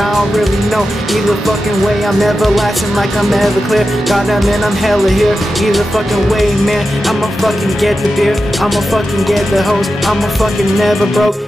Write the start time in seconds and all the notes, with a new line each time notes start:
Already playing: D2 A2 D3 A3
0.13 D1 A2, closed hi-hat
0.45 D1 D2 A2 D3, kick, closed hi-hat
0.79 D1 D3, closed hi-hat
1.12 A1 A2, closed hi-hat
1.45 D1 D3, snare, closed hi-hat
1.78 D1 A3, closed hi-hat
2.11 A1 A2, closed hi-hat
2.44 B1 B2 F#3 B3, kick, closed hi-hat
2.77 E1 D4, closed hi-hat
3.10 B1 B3, closed hi-hat
3.43 D4, snare, closed hi-hat
3.77 B1 F#4, closed hi-hat
4.09 B1 B3, closed hi-hat
4.42 E1 E2 B2 E3, kick, closed hi-hat
4.74 E1 G3, closed hi-hat
5.07 B1 E3, kick, closed hi-hat
5.40 E1 G3, snare, closed hi-hat
5.74 E1 B3, closed hi-hat
6.06 B1 E3, snare
6.23 floor tom
6.39 F#1 F#2 C#3, kick, crash
6.47 F#2 C#3
6.54 F#2 C#3
6.61 F#2 C#3
6.69 C#2 F#2 C#3 A3, ride
6.77 F#2 C#3
6.85 F#2 C#3
6.93 F#2 C#3
6.99 F#2 C#3
7.05 F#2 C#3 F#3, ride
7.14 F#2 C#3
7.22 F#2 C#3
7.30 F#2 C#3
7.38 F#2 C#3 A3, snare, ride
7.45 F#2 C#3
7.52 F#2 C#3
7.61 F#2 C#3
7.68 E1 F#2 C#3
7.72 F#2 C#4, ride
7.77 C#3
7.83 F#2 C#3
7.90 F#2 C#3
7.99 F#2 C#3
8.03 F#2 C#3 E4, ride
8.13 F#2 C#3
8.22 F#2 C#3
8.28 F#2 C#3
8.37 F#1 F#2 C#3, kick, ride
8.45 F#2 C#3
8.52 F#2 C#3
8.58 F#2 C#3
8.67 F#1 F#2 C#3 A3, ride
8.74 F#2 C#3
8.83 F#2 C#3
8.90 F#2 C#3
8.97 F#2 C#3
9.03 F#1 F#2 C#3 F#3, ride
9.13 F#2 C#3
9.21 F#2 C#3
9.29 F#2 C#3
9.36 F#1 F#2 C#3 A3, snare, ride
9.43 F#2 C#3
9.51 F#2 C#3
9.59 F#2 C#3
9.66 F#2 C#3 C#4, ride
9.74 F#2 C#3
9.82 F#2 C#3
9.89 F#2 C#3
9.97 F#2 C#3
10.02 F#1 F#2 C#3 E4, ride
10.12 F#2 C#3
10.20 F#2 C#3
10.27 F#2 C#3
10.35 B1 B2 F#3, kick, crash
10.43 B2 F#3
10.51 B2 F#3
10.59 B2 F#3
10.66 F#2 B2 F#3 D4, ride
10.74 B2 F#3
10.81 B2 F#3
10.90 B2 F#3
10.98 B2 F#3 B3, ride
11.06 B2 F#3
11.14 B2 F#3
11.21 B2 F#3